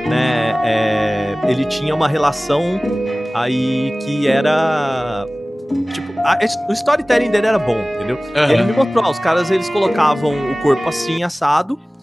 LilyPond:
<<
  \new Staff \with { instrumentName = "Cello" } { \time 6/8 \key gis \dorian \tempo 4. = 43 fis'4. gis'8 fis'8 eis'8 | dis'2~ dis'16 r8. | r4. fis'8 gis'8 dis'8 | eis'8 fis'8 eis'8 d'8 fis'8 eis'8 | }
  \new Staff \with { instrumentName = "Felt piano" } { \time 6/8 \key gis \dorian r8 eis''4 dis''4. | b'4. r4. | r8 eis''4 dis''4. | d''4. ais'4. | }
  \new Staff \with { instrumentName = "Felt piano" } { \clef bass \time 6/8 \key gis \dorian dis,4. <fis cis' ais'>4. | gis,4. <gis b b'>4. | fis,4. <gis cis' ais'>4. | ais,4. <gis ais>4. | }
>>